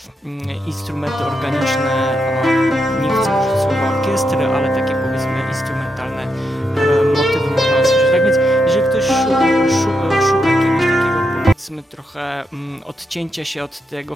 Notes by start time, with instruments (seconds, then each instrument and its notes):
0.42 tanpura G2
1.07 sitar A#3
1.22 tanpura C3
1.52 sitar D4
1.61 sitar C4
1.99 tanpura C3
2.43 sitar E4
2.71 tanpura C2, sitar C4
3.09 sitar A3
3.25 sitar G3
3.52 tanpura G2
3.70 sitar C4
4.28 tanpura C3
5.04 tanpura C3
5.84 tanpura C2
6.61 tanpura G2
6.77 sitar A4
7.15 sitar A4
7.28 sitar A#4
7.39 tanpura C3
7.57 sitar C5
7.84 sitar C5
8.18 tanpura C3
8.94 tanpura C2
9.09 sitar C4
9.30 sitar C4
9.40 sitar E4
9.70 tanpura G2
10.10 sitar G4
10.43 sitar E4
10.48 tanpura C3
10.79 sitar F4
11.23 tanpura C3
11.44 tanpura G2, sitar E4, tabla na, tabla ge